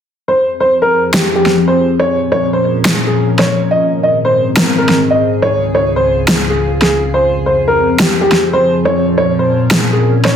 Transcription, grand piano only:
0.28 C5
0.60 C5
0.82 A#4
1.14 G4
1.35 G4
1.68 C5
1.99 C#5
2.32 C#5
2.53 C5
2.85 G#4
3.07 G#4
3.39 C#5
3.71 D#5
4.03 D#5
4.25 C5
4.57 A#4
4.78 A#4
5.10 D#5
5.42 C#5
5.75 C#5
5.96 C5
6.28 G#4
6.50 G#4
6.82 G#4
7.14 C5
7.46 C5
7.68 A#4
8.00 G4
8.21 G4
8.53 C5
8.85 C#5
9.18 C#5
9.39 C5
9.71 G#4
9.92 G#4
10.25 C#5

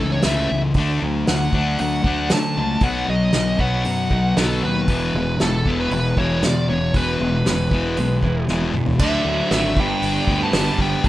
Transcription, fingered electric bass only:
Already playing: C#2
0.24 C#2
0.51 C#2
0.75 D2
1.02 D2
1.28 D2
1.53 D2
1.80 D2
2.04 D2
2.32 D3
2.57 C#2
2.81 B1
3.08 B1
3.35 B1
3.59 B1
3.86 F#2
4.10 B1
4.38 B1
4.63 D#2
4.88 E1
5.15 E1
5.40 E1
5.66 E1
5.91 E1
6.17 E1
6.42 E2
6.69 E1
6.95 E1
7.21 E1
7.46 E1
7.71 E1
7.98 B1
8.23 E1
8.50 E1
8.74 E1
9.00 D2
9.25 D2
9.51 G#1
9.77 G1
10.02 G1
10.27 D2
10.53 G1
10.79 G1
11.04 D2

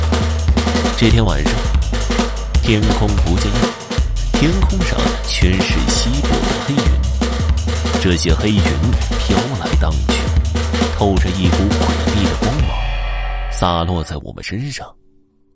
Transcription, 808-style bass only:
Already playing: D#2
0.21 D#2
0.84 G1
1.11 F1
1.65 G#1
2.82 G#1
3.08 G#1
3.26 C2
3.44 F1
3.98 F1
4.52 G#1
5.70 G#1
5.96 G#1
6.14 C2
6.32 F1
6.86 C2
7.40 D#2
8.57 D#2
8.83 D#2
9.01 G1
9.19 C2
9.73 C2
10.27 D#2
11.44 D#2
11.71 D#2
12.34 G1
12.59 F1

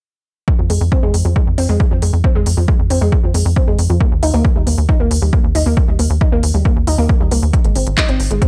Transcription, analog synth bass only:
0.59 F2
0.70 F2
0.81 F2
1.03 F2
1.14 F2
1.25 F2
1.47 F2
1.58 F2
1.69 F2
1.91 F2
2.02 F2
2.13 F2
2.35 F2
2.46 F2
2.57 F2
2.79 F2
2.90 F2
3.01 F2
3.23 F2
3.34 F2
3.46 F2
3.67 F2
3.79 F2
3.90 F2
4.12 D#2
4.23 D#2
4.34 D#2
4.56 D#2
4.67 D#2
4.78 D#2
5.00 D#2
5.11 D#2
5.22 D#2
5.44 D#2
5.55 D#2
5.66 D#2
5.88 D#2
5.99 D#2
6.10 D#2
6.32 D#2
6.43 D#2
6.54 D#2
6.76 D#2
6.87 D#2
6.98 D#2
7.20 D#2
7.31 C#2
7.43 D#2
7.65 G#1
7.76 G#1
7.87 G#1
8.09 G#1
8.20 G#1
8.31 G#1

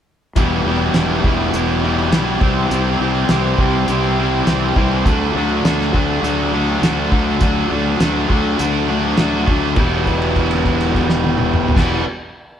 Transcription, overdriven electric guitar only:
0.36 E3 G3 B3 E4
0.65 E3 G3 B3 E4
0.94 E3 G3 B3 E4
1.24 E3 G3 B3 E4
1.55 E3 G3 B3 E4
1.82 E3 G3 B3 E4
2.13 E3 G3 B3 E4
2.41 C3 G3 C4 E4
2.72 C3 G3 C4 E4
3.01 C3 G3 C4 E4
3.29 C3 G3 C4 E4
3.59 C3 G3 C4 E4
3.89 C3 G3 C4 E4
4.19 C3 G3 C4 E4
4.47 C3 G3 C4 E4
4.76 C3 G3 C4 E4
5.05 D3 F#3 A3 D4
5.35 D3 F#3 A3 D4
5.64 D3 F#3 A3 D4
5.93 D3 F#3 A3 D4
6.22 D3 F#3 A3 D4
6.52 D3 F#3 A3 D4
6.83 D3 F#3 A3 D4
7.12 D3 F#3 A3 D4
7.42 D3 F#3 A3 D4
7.70 D3 F#3 A3 D4
7.99 D3 F#3 A3 D4
8.30 D3 F#3 A3 D4
8.59 D3 F#3 A3 D4
8.90 D3 F#3 A3 D4
9.19 D3 F#3 A3 D4
9.50 D3 F#3 A3 D4
9.76 E3 B3 E4 G4 B4
11.75 E3 B3 E4 G4
11.79 B4

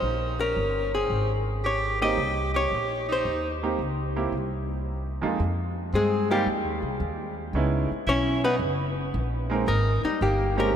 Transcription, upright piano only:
2.01 A#3 C4 D#4 G4
3.63 A#3 C4 D#4 G4
4.16 A#3 C4 E4 G4
5.22 F2 G#3 A#3 D#4 F4
6.30 G#3 A#3 C4 D#4 G4
7.55 G#3 B3 C#4 D#4 E4
9.50 G#3 A#3 C4 D#4 A#4
10.56 G#3 A#3 C4 D#4 G4

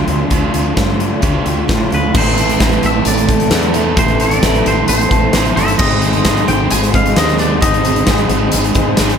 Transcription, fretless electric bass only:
0.08 D2
0.31 D2
0.54 D2
0.77 G2
1.23 D2
1.46 D2
1.70 A2
1.92 D2
2.15 A1
2.60 A1
2.83 A1
3.06 A1
3.51 E2
3.97 A1
4.43 A1
4.66 A1
4.88 A1
5.11 A1
5.33 A1
5.56 G1
5.80 G#1
6.25 G#1
6.48 G#1
6.72 G#1
7.17 D#2
7.63 G#1
8.07 G#1
8.29 G#1
8.54 G#1
8.75 G#1
8.99 G#1

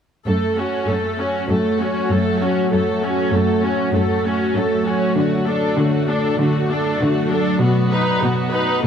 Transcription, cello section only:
0.28 F#2
0.89 F#2
1.50 F#2
2.11 F#2
2.72 F#2
3.34 F#2
3.95 F#2
4.56 F#2
5.17 D3
5.78 D3
6.39 D3
7.01 D3
7.62 B2
8.24 B2

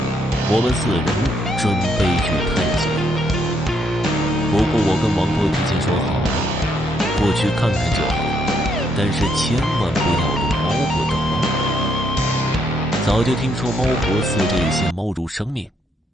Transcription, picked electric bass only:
Already playing: C1
0.32 C1
0.69 D#1
1.09 G#1
1.25 A#1
2.00 C1
2.18 D1
2.74 D#1
3.66 A#1
4.05 D1
4.59 D#1
5.52 C1
6.25 C1
6.62 D#1
7.00 G#1
7.18 A#1
7.92 C1
8.10 D1
8.66 D#1
9.58 A#1
9.98 D1
10.51 D#1
11.44 C1
12.17 C1
12.54 D#1
12.91 G#1
13.10 A#1
13.84 C1
14.02 D1
14.57 D#1

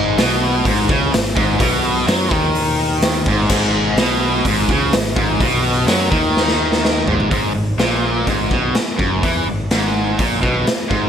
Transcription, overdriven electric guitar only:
Already playing: G#2
0.18 B2
0.66 G#2
0.89 C#3
1.13 G#2
1.36 G#2
1.59 B2
2.08 F#3
2.32 D#3
3.28 G#2
3.51 G#2
3.99 B2
4.47 G#2
4.71 C#3
4.93 G#2
5.16 G#2
5.40 B2
5.88 F#3
6.11 D#3
7.08 G#2
7.31 G#2
7.55 G#2
7.79 A#2
8.26 G#2
8.52 B2
8.76 muted overdriven electric guitar stroke
8.98 F#2
9.23 E3
9.48 G#2
9.72 G#2
10.19 A#2
10.41 B2
10.65 muted overdriven electric guitar stroke
10.89 G#2

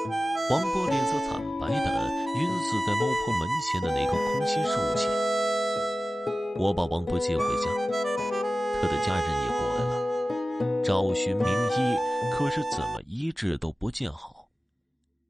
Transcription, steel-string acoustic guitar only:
Already playing: E3 E4
0.05 A2
0.58 E4
0.86 A2 C#4
1.38 E4
1.67 A2 C#4
2.49 A2
3.00 A4
3.30 E2
3.82 B3
4.13 E2 G#3
4.64 B3
4.94 E2 G#3
5.76 E2
6.27 G#4
6.55 E2
7.07 B3
7.38 E2 G#3
7.88 B3
8.18 E2 G#3
8.98 E2
9.49 B3
9.78 B2
10.30 D#4
10.60 B2 B3
11.09 D#4
11.40 B2 B3
12.22 B2
12.72 F#4

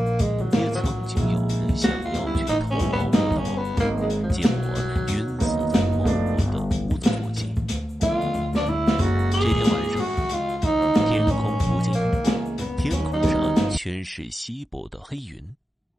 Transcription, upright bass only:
Already playing: A#1
0.52 A1
1.17 A#1
1.69 muted upright bass stroke
1.82 C#2
2.48 A1
3.13 G1
3.78 G#1
4.30 muted upright bass stroke
4.43 B1
5.08 D#2
5.74 F#1
6.39 G1
6.91 muted upright bass stroke
7.04 A1
7.69 D2
8.35 D2
9.00 F#1
9.66 G#1
10.31 C#2
10.95 A1
11.60 A#1
12.26 C#2
12.91 D#2
13.56 G1

